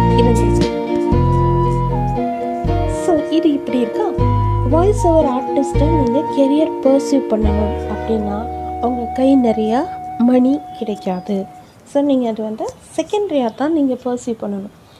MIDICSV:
0, 0, Header, 1, 7, 480
1, 0, Start_track
1, 0, Key_signature, -6, "minor"
1, 0, Tempo, 510638
1, 1047, Time_signature, 3, 2, 24, 8
1, 4409, Tempo, 531915
1, 5849, Tempo, 573614
1, 6809, Tempo, 596421
1, 10730, End_track
2, 0, Start_track
2, 0, Title_t, "Flute"
2, 0, Program_c, 0, 73
2, 0, Note_on_c, 0, 82, 119
2, 795, Note_off_c, 0, 82, 0
2, 990, Note_on_c, 0, 82, 76
2, 1057, Note_on_c, 0, 83, 104
2, 1071, Note_off_c, 0, 82, 0
2, 1771, Note_off_c, 0, 83, 0
2, 1799, Note_on_c, 0, 82, 78
2, 1832, Note_on_c, 0, 80, 84
2, 1842, Note_off_c, 0, 82, 0
2, 2050, Note_on_c, 0, 77, 82
2, 2064, Note_off_c, 0, 80, 0
2, 2508, Note_off_c, 0, 77, 0
2, 2518, Note_on_c, 0, 77, 75
2, 2679, Note_on_c, 0, 74, 56
2, 2693, Note_off_c, 0, 77, 0
2, 2754, Note_on_c, 0, 75, 69
2, 2768, Note_off_c, 0, 74, 0
2, 3220, Note_off_c, 0, 75, 0
2, 3449, Note_on_c, 0, 74, 66
2, 3783, Note_off_c, 0, 74, 0
2, 3931, Note_on_c, 0, 83, 85
2, 4378, Note_off_c, 0, 83, 0
2, 4669, Note_on_c, 0, 82, 89
2, 4894, Note_on_c, 0, 80, 83
2, 4908, Note_off_c, 0, 82, 0
2, 5365, Note_off_c, 0, 80, 0
2, 5373, Note_on_c, 0, 82, 79
2, 6294, Note_off_c, 0, 82, 0
2, 6817, Note_on_c, 0, 78, 69
2, 10158, Note_off_c, 0, 78, 0
2, 10730, End_track
3, 0, Start_track
3, 0, Title_t, "Fiddle"
3, 0, Program_c, 1, 110
3, 0, Note_on_c, 1, 70, 89
3, 805, Note_off_c, 1, 70, 0
3, 10730, End_track
4, 0, Start_track
4, 0, Title_t, "Twelve-string acoustic guitar"
4, 0, Program_c, 2, 25
4, 87, Note_on_c, 2, 58, 62
4, 93, Note_on_c, 2, 62, 69
4, 94, Note_on_c, 2, 65, 68
4, 104, Note_on_c, 2, 70, 74
4, 327, Note_off_c, 2, 58, 0
4, 330, Note_off_c, 2, 62, 0
4, 331, Note_off_c, 2, 65, 0
4, 331, Note_off_c, 2, 70, 0
4, 343, Note_on_c, 2, 70, 53
4, 353, Note_on_c, 2, 65, 47
4, 354, Note_on_c, 2, 62, 46
4, 575, Note_off_c, 2, 70, 0
4, 576, Note_off_c, 2, 62, 0
4, 580, Note_off_c, 2, 65, 0
4, 582, Note_on_c, 2, 58, 74
4, 587, Note_on_c, 2, 62, 70
4, 591, Note_on_c, 2, 65, 85
4, 600, Note_on_c, 2, 70, 86
4, 805, Note_off_c, 2, 70, 0
4, 814, Note_off_c, 2, 58, 0
4, 815, Note_off_c, 2, 65, 0
4, 816, Note_on_c, 2, 70, 62
4, 817, Note_off_c, 2, 62, 0
4, 826, Note_on_c, 2, 65, 58
4, 837, Note_on_c, 2, 62, 51
4, 1050, Note_off_c, 2, 65, 0
4, 1051, Note_off_c, 2, 70, 0
4, 1052, Note_on_c, 2, 59, 67
4, 1053, Note_on_c, 2, 41, 72
4, 1058, Note_off_c, 2, 62, 0
4, 1059, Note_on_c, 2, 53, 73
4, 1061, Note_on_c, 2, 65, 85
4, 1062, Note_on_c, 2, 56, 69
4, 1066, Note_on_c, 2, 71, 82
4, 1525, Note_off_c, 2, 59, 0
4, 1529, Note_off_c, 2, 41, 0
4, 1534, Note_off_c, 2, 56, 0
4, 1536, Note_off_c, 2, 71, 0
4, 1536, Note_on_c, 2, 59, 46
4, 1545, Note_on_c, 2, 56, 52
4, 1551, Note_off_c, 2, 65, 0
4, 1555, Note_on_c, 2, 65, 55
4, 1557, Note_on_c, 2, 71, 53
4, 1564, Note_off_c, 2, 53, 0
4, 1765, Note_off_c, 2, 71, 0
4, 1769, Note_off_c, 2, 65, 0
4, 1771, Note_off_c, 2, 59, 0
4, 1775, Note_off_c, 2, 56, 0
4, 1776, Note_on_c, 2, 71, 38
4, 1781, Note_on_c, 2, 65, 36
4, 1788, Note_on_c, 2, 56, 40
4, 1795, Note_on_c, 2, 59, 35
4, 2010, Note_off_c, 2, 59, 0
4, 2011, Note_off_c, 2, 71, 0
4, 2013, Note_off_c, 2, 65, 0
4, 2014, Note_off_c, 2, 56, 0
4, 2021, Note_on_c, 2, 59, 56
4, 2025, Note_on_c, 2, 56, 58
4, 2031, Note_on_c, 2, 65, 58
4, 2040, Note_on_c, 2, 71, 53
4, 2248, Note_off_c, 2, 71, 0
4, 2251, Note_off_c, 2, 56, 0
4, 2251, Note_off_c, 2, 65, 0
4, 2254, Note_off_c, 2, 59, 0
4, 2259, Note_on_c, 2, 71, 42
4, 2262, Note_on_c, 2, 56, 40
4, 2262, Note_on_c, 2, 65, 44
4, 2269, Note_on_c, 2, 59, 35
4, 2493, Note_off_c, 2, 71, 0
4, 2494, Note_off_c, 2, 56, 0
4, 2494, Note_off_c, 2, 65, 0
4, 2498, Note_off_c, 2, 59, 0
4, 2506, Note_on_c, 2, 54, 68
4, 2512, Note_on_c, 2, 51, 76
4, 2512, Note_on_c, 2, 63, 65
4, 2516, Note_on_c, 2, 65, 76
4, 2520, Note_on_c, 2, 70, 85
4, 2970, Note_off_c, 2, 51, 0
4, 2975, Note_off_c, 2, 63, 0
4, 2976, Note_off_c, 2, 54, 0
4, 2981, Note_on_c, 2, 51, 46
4, 2983, Note_off_c, 2, 70, 0
4, 2986, Note_off_c, 2, 65, 0
4, 2986, Note_on_c, 2, 63, 46
4, 2990, Note_on_c, 2, 65, 52
4, 3005, Note_on_c, 2, 70, 51
4, 3442, Note_off_c, 2, 51, 0
4, 3451, Note_off_c, 2, 63, 0
4, 3454, Note_on_c, 2, 51, 53
4, 3461, Note_off_c, 2, 65, 0
4, 3462, Note_on_c, 2, 63, 55
4, 3465, Note_on_c, 2, 65, 54
4, 3466, Note_off_c, 2, 70, 0
4, 3476, Note_on_c, 2, 70, 63
4, 3686, Note_off_c, 2, 70, 0
4, 3690, Note_off_c, 2, 65, 0
4, 3691, Note_off_c, 2, 51, 0
4, 3695, Note_off_c, 2, 63, 0
4, 3697, Note_on_c, 2, 70, 42
4, 3702, Note_on_c, 2, 65, 38
4, 3714, Note_on_c, 2, 63, 33
4, 3932, Note_off_c, 2, 70, 0
4, 3935, Note_off_c, 2, 65, 0
4, 3937, Note_off_c, 2, 63, 0
4, 3938, Note_on_c, 2, 56, 62
4, 3941, Note_on_c, 2, 59, 72
4, 3948, Note_on_c, 2, 65, 72
4, 3951, Note_on_c, 2, 71, 75
4, 4404, Note_off_c, 2, 56, 0
4, 4412, Note_off_c, 2, 59, 0
4, 4415, Note_on_c, 2, 56, 47
4, 4419, Note_off_c, 2, 71, 0
4, 4423, Note_on_c, 2, 59, 46
4, 4430, Note_off_c, 2, 65, 0
4, 4430, Note_on_c, 2, 71, 54
4, 4434, Note_on_c, 2, 65, 49
4, 4853, Note_off_c, 2, 56, 0
4, 4860, Note_off_c, 2, 59, 0
4, 4864, Note_on_c, 2, 56, 57
4, 4867, Note_off_c, 2, 65, 0
4, 4871, Note_on_c, 2, 59, 60
4, 4874, Note_off_c, 2, 71, 0
4, 4878, Note_on_c, 2, 65, 52
4, 4885, Note_on_c, 2, 71, 56
4, 5097, Note_off_c, 2, 71, 0
4, 5108, Note_on_c, 2, 71, 43
4, 5109, Note_off_c, 2, 56, 0
4, 5110, Note_off_c, 2, 65, 0
4, 5113, Note_off_c, 2, 59, 0
4, 5121, Note_on_c, 2, 65, 37
4, 5125, Note_on_c, 2, 59, 33
4, 5351, Note_on_c, 2, 46, 65
4, 5352, Note_off_c, 2, 65, 0
4, 5353, Note_off_c, 2, 71, 0
4, 5356, Note_on_c, 2, 58, 70
4, 5357, Note_off_c, 2, 59, 0
4, 5361, Note_on_c, 2, 62, 70
4, 5363, Note_on_c, 2, 65, 73
4, 5366, Note_on_c, 2, 70, 76
4, 5828, Note_off_c, 2, 58, 0
4, 5835, Note_off_c, 2, 62, 0
4, 5839, Note_on_c, 2, 58, 43
4, 5843, Note_off_c, 2, 65, 0
4, 5846, Note_off_c, 2, 46, 0
4, 5846, Note_on_c, 2, 62, 48
4, 5847, Note_off_c, 2, 70, 0
4, 5853, Note_on_c, 2, 65, 52
4, 5858, Note_on_c, 2, 70, 50
4, 6070, Note_off_c, 2, 70, 0
4, 6078, Note_off_c, 2, 58, 0
4, 6080, Note_on_c, 2, 70, 42
4, 6081, Note_off_c, 2, 62, 0
4, 6082, Note_off_c, 2, 65, 0
4, 6092, Note_on_c, 2, 65, 36
4, 6098, Note_on_c, 2, 62, 31
4, 6303, Note_off_c, 2, 62, 0
4, 6310, Note_off_c, 2, 65, 0
4, 6310, Note_on_c, 2, 58, 51
4, 6313, Note_off_c, 2, 70, 0
4, 6313, Note_on_c, 2, 62, 51
4, 6320, Note_on_c, 2, 65, 54
4, 6323, Note_on_c, 2, 70, 64
4, 6548, Note_off_c, 2, 70, 0
4, 6552, Note_off_c, 2, 65, 0
4, 6557, Note_off_c, 2, 58, 0
4, 6558, Note_off_c, 2, 62, 0
4, 6558, Note_on_c, 2, 70, 45
4, 6562, Note_on_c, 2, 65, 43
4, 6572, Note_on_c, 2, 62, 35
4, 6794, Note_on_c, 2, 51, 71
4, 6807, Note_off_c, 2, 70, 0
4, 6809, Note_off_c, 2, 65, 0
4, 6810, Note_off_c, 2, 62, 0
4, 6813, Note_on_c, 2, 63, 66
4, 6832, Note_on_c, 2, 66, 68
4, 6845, Note_on_c, 2, 70, 70
4, 10167, Note_off_c, 2, 51, 0
4, 10186, Note_off_c, 2, 63, 0
4, 10205, Note_off_c, 2, 66, 0
4, 10218, Note_off_c, 2, 70, 0
4, 10730, End_track
5, 0, Start_track
5, 0, Title_t, "Clean electric guitar"
5, 0, Program_c, 3, 27
5, 0, Note_on_c, 3, 53, 64
5, 0, Note_on_c, 3, 62, 66
5, 99, Note_on_c, 3, 58, 62
5, 322, Note_off_c, 3, 53, 0
5, 334, Note_on_c, 3, 53, 56
5, 563, Note_off_c, 3, 62, 0
5, 574, Note_on_c, 3, 62, 71
5, 805, Note_off_c, 3, 58, 0
5, 816, Note_on_c, 3, 58, 61
5, 1097, Note_off_c, 3, 53, 0
5, 1098, Note_off_c, 3, 62, 0
5, 1099, Note_off_c, 3, 58, 0
5, 10730, End_track
6, 0, Start_track
6, 0, Title_t, "Upright bass"
6, 0, Program_c, 4, 32
6, 0, Note_on_c, 4, 34, 100
6, 533, Note_off_c, 4, 34, 0
6, 1052, Note_on_c, 4, 29, 93
6, 1971, Note_off_c, 4, 29, 0
6, 2485, Note_on_c, 4, 30, 77
6, 2714, Note_off_c, 4, 30, 0
6, 3932, Note_on_c, 4, 32, 83
6, 4845, Note_off_c, 4, 32, 0
6, 5361, Note_on_c, 4, 34, 74
6, 5591, Note_off_c, 4, 34, 0
6, 6806, Note_on_c, 4, 39, 62
6, 10147, Note_off_c, 4, 39, 0
6, 10730, End_track
7, 0, Start_track
7, 0, Title_t, "Drums"
7, 98, Note_on_c, 9, 42, 52
7, 192, Note_off_c, 9, 42, 0
7, 336, Note_on_c, 9, 82, 95
7, 430, Note_off_c, 9, 82, 0
7, 461, Note_on_c, 9, 82, 32
7, 555, Note_off_c, 9, 82, 0
7, 574, Note_on_c, 9, 38, 80
7, 574, Note_on_c, 9, 42, 58
7, 668, Note_off_c, 9, 38, 0
7, 668, Note_off_c, 9, 42, 0
7, 10730, End_track
0, 0, End_of_file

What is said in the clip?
இருந்திருக்கு. ஸோ இது இப்படி இருக்கா? வாய்ஸ் ஓவர் ஆர்டிஸ்ட்டை நீங்கள் கெரியர் பர்சியூ பண்ணணும் அப்படின்னா அவங்க கை நிறையா மணி கிடைக்காது. ஸோ நீங்கள் அது வந்து செகண்டரியாக தான் நீங்கள் பர்சியூ பண்ணணும்.